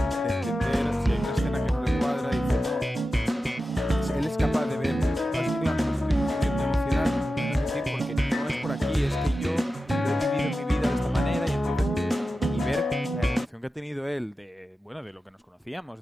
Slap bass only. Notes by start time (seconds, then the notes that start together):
0.12 muted slap bass stroke
0.29 F#2
0.61 G#1
0.74 F#1
1.06 F#1
1.37 B1
1.87 D#2
2.32 B1
2.65 muted slap bass stroke
2.82 B2
3.13 A2
3.45 B2
3.76 A#1
3.90 B1
4.40 D#2
4.84 E2
5.16 muted slap bass stroke
5.34 B2
5.65 D#2
5.79 C#2
6.11 C#2
6.42 B1
6.92 D#2
7.05 B1
7.37 B2
7.68 muted slap bass stroke
7.86 B2
8.18 C#3
8.49 B2
8.81 C2
8.95 C#2
9.44 F2
9.90 G#2
10.22 muted slap bass stroke
10.39 C#3
10.71 C#2
10.84 B1
11.15 B1
11.47 C#2
11.96 F2
12.42 C#2
12.91 C#3
13.23 B2